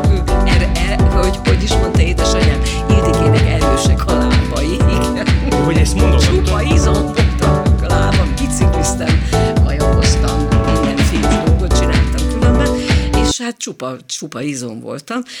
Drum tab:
HH |x--x--o--x--x--x--o--x--x--x--o-----x--x--o--x--|x--x--o--x--x--x--o--x--x--x--o-----x--x--o--x--|x--x--o--x--x--x--o--x--x--x--o-----x--x--o--x--|x--x--o--x--x--x--o--x--x--x--o-----x--x--o--x--|
SH |x--x--x--x--x--x--x--x--x--x--x--x--x-----x--x--|x--x--x--x--x--x--x--x--x--x--x--x--x-----x--x--|x--x--x--x--x--x--x--x--x--x--x--x--x-----x--x--|x--x--x--x--x--x--x--x--x--x--x--x--x-----x--x--|
CP |------------x-----------------------x-----------|------------x-----------------------x-----------|------------x-----------------------x-----------|------------x-----------------------x-----------|
SD |------------------------------------------------|------------------------------------------------|------------------------------------------------|------------------------------------------------|
BD |o-----------o-----------o-----------o-----------|o-----------o-----------o-----------o-----------|o-----------o-----------o-----------o-----------|o-----------o-----------o-----------o-----------|

HH |x--x--o--x--x--x--o--x--x--x--o-----x--x--o--x--|x--x--o--x--x--x--o--x--x--x--o-----x--x--o--x--|x--x--o--x--x--x--o--x--x--x--o-----x--x--o--x--|
SH |x--x--x--x--x--x--x--x--x--x--x--x--x-----x--x--|x--x--x--x--x--x--x--x--x--x--x--x--x--x--x--x--|x--x--x--x--x--x--x--x--x--x--x--x--x-----x--x--|
CP |------------x-----------------------x-----------|------------x-----------------------x-----------|------------x-----------------------x-----------|
SD |------------------------------------------------|------------------------o---o---o---o---o---o---|------------------------------------------------|
BD |o-----------o-----------o-----------o-----------|o--------o--o-----------o-----------o-----------|o-----------o-----------o-----------o-----------|